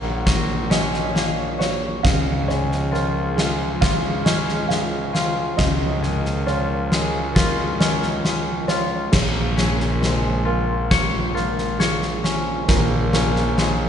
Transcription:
Already playing: fingered electric bass A#1, analog synth pad C#3 F#3 A#3 F#4 A#4, clean electric guitar A#3 C#4 F#4, felt piano C#5
0.26 clean electric guitar F#4, analog synth pad C#5, kick, snare
0.70 clean electric guitar C#4, felt piano D#5, snare
0.94 snare
1.15 clean electric guitar A#3, snare
1.59 clean electric guitar F#4, felt piano C#5, snare
2.02 fingered electric bass C#2, analog synth pad C#3 F3 G#3 F4 G#4, clean electric guitar C#3, felt piano F5, kick, snare
2.48 clean electric guitar G#3, felt piano C#5, snare
2.72 snare
2.92 clean electric guitar F4, felt piano A#4, snare
3.37 clean electric guitar G#3, felt piano G#4, snare
3.81 clean electric guitar F4, felt piano F5, kick, snare
4.25 clean electric guitar C#4, felt piano D#5, snare
4.49 snare
4.69 clean electric guitar G#3, felt piano F5, snare
5.13 clean electric guitar F4, snare
5.57 fingered electric bass C#2, clean electric guitar C#3, analog synth pad A#4, felt piano D#5, kick, snare
6.02 clean electric guitar G#3, snare
6.25 snare
6.47 clean electric guitar F4, felt piano C#5, snare
6.92 clean electric guitar G#3, snare
7.35 clean electric guitar F4, kick, snare
7.80 clean electric guitar C#4, felt piano D#5, snare
8.03 snare
8.24 clean electric guitar G#3, snare
8.68 clean electric guitar F4, felt piano C#5, snare
9.12 fingered electric bass A#1, clean electric guitar A#2, analog synth pad C#3 F3 G#3 A#3 F4, felt piano G#4, kick, snare, crash
9.57 clean electric guitar C#4, snare
9.80 snare
10.01 clean electric guitar G#3, felt piano C5, snare
10.46 clean electric guitar F4, felt piano A#4
10.91 clean electric guitar C#5, kick, snare
11.34 clean electric guitar F4, felt piano A#4, snare
11.58 snare
11.79 felt piano G#4, clean electric guitar C#5, snare
12.02 snare
12.24 clean electric guitar C#4, snare
12.68 fingered electric bass A#1, clean electric guitar A#2, felt piano A#4, kick, snare
13.13 clean electric guitar C#4, felt piano A#4, snare
13.36 snare
13.58 clean electric guitar G#3, snare

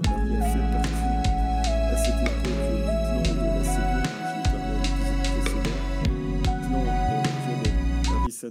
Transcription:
0.01 tine electric piano E3 G#3, clean electric guitar A3, string section C#5 E5 G#5 E6, kick, closed hi-hat
0.05 808-style bass A1, tine electric piano A3 C#4, soft synth lead G#5
0.10 tine electric piano F#4
0.16 tine electric piano G#4
0.40 soft synth lead F5
0.44 clean electric guitar C#4 E4 G#4, soft synth lead F#5
0.84 clean electric guitar E4, snare, closed hi-hat
1.24 808-style bass A1, clean electric guitar C#4, kick, closed hi-hat
1.64 soft synth lead E5, closed hi-hat
2.05 closed hi-hat
2.26 soft synth lead C#5, cross-stick
2.43 tine electric piano E3 G#3 A3 C#4, clean electric guitar C#4 E4 G#4, snare, closed hi-hat
2.47 tine electric piano F#4
2.54 tine electric piano G#4
2.87 soft synth lead E5
3.21 tine electric piano E3 F#3, clean electric guitar F#3
3.25 808-style bass F#1, tine electric piano B3 C#4, soft synth lead E5, string section F#5 B5, closed hi-hat
3.30 tine electric piano E4
3.36 tine electric piano F#4
3.65 clean electric guitar C#4 E4 B4, soft synth lead F#5
4.04 clean electric guitar E4, snare, closed hi-hat
4.45 808-style bass F#1, clean electric guitar C#4, kick, closed hi-hat
4.84 closed hi-hat
5.24 closed hi-hat
5.46 cross-stick
5.65 clean electric guitar C#4 E4 B4, snare, closed hi-hat
6.01 tine electric piano D#3 A#3, clean electric guitar F#3
6.05 808-style bass F#1, tine electric piano B3 C#4, string section F#5 D#6, kick
6.10 tine electric piano F#4
6.45 808-style bass F#1, clean electric guitar F#3, soft synth lead F#5, kick, closed hi-hat
6.85 clean electric guitar C#4 D#4, soft synth lead F#5
7.06 808-style bass C#3
7.25 clean electric guitar D#4, snare, closed hi-hat
7.64 808-style bass A#1, clean electric guitar C#4, kick, closed hi-hat
8.04 soft synth lead B5, closed hi-hat

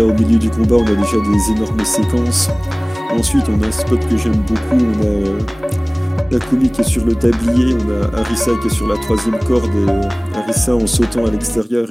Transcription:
Already playing: 808-style bass D#2, string section D#3 C#4 F#4, synth texture C#4 C#5
0.09 low woodblock
0.18 808-style bass D#2, open hi-hat
0.32 closed hi-hat
0.41 closed hi-hat
0.64 kick, open hi-hat
0.78 digital synth lead G#5, closed hi-hat
0.87 clap, closed hi-hat
1.01 digital synth lead C#6, low woodblock
1.10 open hi-hat
1.25 closed hi-hat
1.33 digital synth lead A#5, kick, closed hi-hat
1.48 digital synth lead A#5
1.56 open hi-hat
1.71 kick
1.80 digital synth lead A#5, clap, closed hi-hat
1.94 low woodblock
2.02 808-style bass D#2, open hi-hat
2.17 closed hi-hat
2.25 808-style bass F#2, closed hi-hat
2.49 kick, open hi-hat, low woodblock
2.63 closed hi-hat
2.72 clap, closed hi-hat
2.95 digital synth lead A#5, open hi-hat
3.09 closed hi-hat, low woodblock
3.18 808-style bass D#2, kick, closed hi-hat
3.41 open hi-hat
3.55 kick
3.64 clap, closed hi-hat
3.79 low woodblock
3.87 808-style bass D#2, open hi-hat
4.01 closed hi-hat
4.10 closed hi-hat
4.33 kick, open hi-hat
4.48 closed hi-hat
4.56 clap, closed hi-hat
4.71 low woodblock
4.79 open hi-hat
4.94 closed hi-hat
5.02 kick, closed hi-hat
5.25 open hi-hat
5.40 kick, closed hi-hat
5.49 clap, closed hi-hat
5.63 low woodblock
5.72 808-style bass D#2, open hi-hat
5.87 closed hi-hat
5.95 808-style bass F#2, closed hi-hat
6.18 kick, open hi-hat, low woodblock
6.33 closed hi-hat
6.41 808-style bass D#1, clap, closed hi-hat
6.64 808-style bass D#1, open hi-hat
6.79 closed hi-hat, low woodblock
6.87 808-style bass C#2, string section C#3 G#3 F4, synth texture D#4 D#5, kick, closed hi-hat
7.10 open hi-hat
7.24 kick
7.33 clap, closed hi-hat
7.48 low woodblock
7.56 808-style bass C#2, open hi-hat
7.71 closed hi-hat
7.79 closed hi-hat
8.02 kick, open hi-hat
8.17 digital synth lead G#5, closed hi-hat
8.26 clap, closed hi-hat
8.40 digital synth lead C#6, low woodblock
8.49 open hi-hat
8.63 closed hi-hat
8.72 kick, closed hi-hat
8.94 digital synth lead B5, open hi-hat
9.09 kick
9.19 clap, closed hi-hat
9.33 low woodblock
9.41 808-style bass C#2, open hi-hat
9.56 closed hi-hat
9.64 808-style bass F2, closed hi-hat
9.87 digital synth lead F5, kick, open hi-hat, low woodblock
10.02 closed hi-hat
10.11 clap, closed hi-hat
10.33 digital synth lead G#5, open hi-hat
10.48 digital synth lead G#5, closed hi-hat, low woodblock
10.56 808-style bass G#1, string section G#3 A#3 B3, kick, closed hi-hat
10.80 open hi-hat
10.94 kick
11.03 clap, closed hi-hat
11.18 low woodblock
11.25 808-style bass G#1, open hi-hat
11.41 closed hi-hat
11.49 closed hi-hat

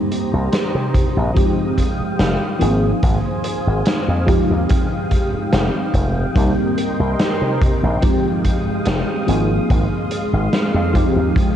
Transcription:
Already playing: fm electric piano G3 A#3 C4 D#4 G4, string machine G4 C5 A#5 D#6
0.12 closed hi-hat
0.33 slap bass C2
0.53 snare, closed hi-hat
0.75 slap bass C3
0.94 kick, closed hi-hat
1.17 slap bass A#1
1.34 fm electric piano F3 G#3 C4 D#4 G4, string machine G#3 F5 G5, kick, closed hi-hat
1.78 kick, closed hi-hat
2.00 muted slap bass stroke
2.19 slap bass F1, snare, closed hi-hat
2.59 slap bass G#1, fm electric piano F3 A#3 C4 D#4 G#4, string machine C5 F5 G#5, closed hi-hat
3.03 slap bass G#1, kick, closed hi-hat
3.44 closed hi-hat
3.67 slap bass G#1
3.85 snare, closed hi-hat
4.08 slap bass F2
4.26 fm electric piano F3 G#3 C4 D#4 G4, string machine G#3 G5, kick, closed hi-hat
4.50 slap bass D#2
4.69 kick, closed hi-hat
5.11 kick, closed hi-hat
5.33 muted slap bass stroke
5.53 slap bass F1, snare, closed hi-hat
5.94 slap bass F1, kick, closed hi-hat
6.34 slap bass C2, fm electric piano G3 A#3 C4 D#4 G4, string machine A#4 D#5 C6, kick, closed hi-hat
6.78 closed hi-hat
6.99 slap bass C2
7.19 snare, closed hi-hat
7.42 slap bass C3
7.62 kick, closed hi-hat
7.83 slap bass A#1
8.01 fm electric piano F3 G#3 C4 D#4 G4, string machine G#3 F5 D#6, kick, closed hi-hat
8.45 kick, closed hi-hat
8.66 muted slap bass stroke
8.85 slap bass F1, snare, closed hi-hat
9.26 slap bass G#1, fm electric piano F3 A#3 C4 D#4 G#4, string machine G#3 F5 C6, closed hi-hat
9.70 slap bass G#1, kick, closed hi-hat
10.11 closed hi-hat
10.33 slap bass G#1
10.53 snare, closed hi-hat
10.74 slap bass F2
10.93 fm electric piano F3 G#3 C4 D#4 G4, string machine G5 D#6, kick, closed hi-hat
11.16 slap bass D#2
11.36 kick, closed hi-hat

